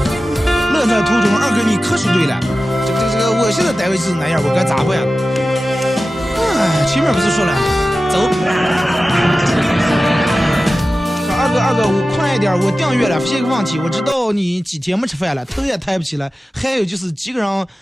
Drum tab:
HH |xxxxxx|xxxxxx|xxxxxx|xxxxxx|
SD |---o--|---o--|---o--|---o--|
BD |o-----|o----o|o-----|o----o|

HH |xxxxxx|xxx---|
SD |---o--|------|
BD |o-----|o-----|